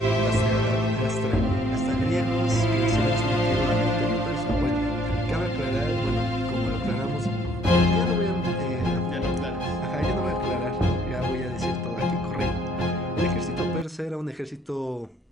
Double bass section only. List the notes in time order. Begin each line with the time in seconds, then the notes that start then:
Already playing: A1
1.34 A1
4.49 A1
7.65 F1
8.05 F1
8.44 F1
8.83 F1
9.24 F1
9.63 F1
10.03 F1
10.42 F1
10.81 F1
11.21 F1
11.60 F1
11.99 F1
12.38 F1
12.79 F1
13.17 F1
13.57 F1